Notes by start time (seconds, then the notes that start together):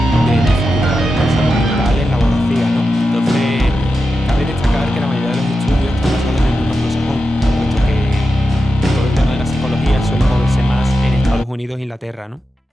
Already playing: C3 G3 C4 A#5
0.11 D#1 D#2 A#2 D#3, high tom
0.28 F5, mid tom
0.45 F1 F2 C3 F3 D#5, kick
0.65 mid tom
0.82 F5, mid tom
0.98 D#5
1.14 D#1 D#2 A#2 D#3, mid tom
1.34 floor tom
1.49 G#1 G#2 D#3 G#3 G5, floor tom
1.68 floor tom
1.84 C1 C2 G2 C3, kick, crash
2.20 A#1 A#2 F3 A#3, kick
2.56 crash
2.92 snare
3.26 snare, crash
3.60 C1 C2 G2 C3, kick
3.94 crash
4.29 F1 F2 C3 F3, kick
4.64 A#1 A#2 F3 A#3, kick, crash
5.34 crash
5.68 C1 C2 G2 C3, kick
6.03 snare, crash
6.38 D#1 D#2 A#2 D#3, kick
6.73 crash
7.41 D#1 D#2 A#2 D#3, kick, crash
7.76 C1 C2 G2 C3, kick
8.12 crash
8.49 snare
8.82 snare, crash
9.15 D#1 D#2 A#2 D#3, kick
9.53 crash
9.85 G#1 G#2 D#3 G#3, kick
10.19 C2 C3 G3 C4, kick, crash
10.90 crash
11.25 D#1 D#2 A#2 D#3, kick